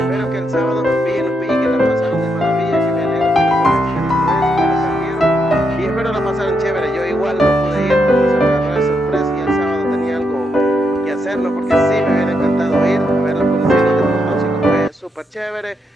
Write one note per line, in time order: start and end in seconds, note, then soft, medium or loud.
0.00 1.76 C3 soft
0.00 0.54 A4 medium
0.24 0.74 C4 soft
0.53 1.04 E4 soft
0.53 0.85 B4 medium
0.84 1.36 G4 soft
0.84 1.48 C5 medium
1.17 1.68 E4 soft
1.49 1.80 C4 soft
1.49 1.65 D5 medium
1.65 1.80 B4 medium
1.79 3.61 A2 medium
1.79 2.42 C5 medium
2.13 2.62 E3 soft
2.41 2.92 G4 soft
2.41 2.73 F5 medium
2.72 3.23 E4 soft
2.72 3.19 E5 medium
3.05 3.54 G4 soft
3.21 3.36 F5 medium
3.36 3.66 E3 soft
3.36 3.51 G5 medium
3.51 3.66 B5 medium
3.65 5.47 C2 medium
3.65 4.11 C6 medium
3.96 4.45 E3 soft
4.10 4.26 B5 medium
4.28 4.78 G4 soft
4.28 4.43 A5 medium
4.42 4.58 F#5 medium
4.58 5.08 E4 soft
4.58 5.20 G5 medium
4.89 5.39 G4 soft
5.21 5.52 E3 soft
5.21 5.52 E5 medium
5.51 7.37 C2 medium
5.51 6.14 D#5 medium
5.83 6.33 A3 soft
6.15 6.65 G4 soft
6.47 6.96 A4 soft
6.76 7.27 G4 soft
7.10 7.41 A3 soft
7.40 8.38 D2 medium
7.40 7.90 D5 medium
7.75 8.28 G3 soft
7.90 8.07 C5 medium
8.08 8.38 B3 soft
8.08 8.39 G4 soft
8.08 8.41 B4 medium
8.41 9.44 D2 medium
8.41 8.75 D5 medium
8.76 9.33 A3 soft
8.76 9.47 A4 medium
9.13 9.44 D4 soft
9.13 9.45 F#4 soft
9.47 11.67 G2 soft
9.47 10.17 G4 medium
9.84 10.40 B3 soft
10.18 10.54 G4 soft
10.54 11.67 D4 soft
10.54 10.92 G4 soft
10.54 11.70 B4 medium
10.93 11.56 G4 soft
11.34 11.72 B3 soft
11.71 12.05 G1 soft
11.71 12.05 G2 soft
11.71 12.69 G4 medium
11.71 12.69 B4 medium
11.71 12.72 E5 medium
12.06 12.36 G3 soft
12.06 12.36 B3 soft
12.06 12.36 D4 soft
12.40 12.69 G3 soft
12.40 12.69 B3 soft
12.40 12.69 D4 soft
12.72 13.04 G1 soft
12.72 13.04 G2 soft
12.72 13.65 G4 soft
12.72 13.64 B4 soft
12.72 13.68 D5 medium
13.06 13.34 G3 soft
13.06 13.34 B3 soft
13.06 13.34 D4 soft
13.39 13.66 G3 soft
13.39 13.67 B3 soft
13.39 13.67 D4 soft
13.64 13.96 A1 soft
13.64 13.97 A2 medium
13.70 14.61 F#4 medium
13.70 14.60 A4 medium
13.70 14.64 C5 medium
14.00 14.28 F#3 soft
14.00 14.28 A3 soft
14.00 14.29 D4 soft
14.32 14.60 F#3 soft
14.32 14.60 A3 soft
14.32 14.61 D4 soft
14.63 14.88 G1 soft
14.63 14.88 G2 soft
14.63 14.88 G4 soft
14.63 14.88 B4 soft
14.63 14.88 D5 medium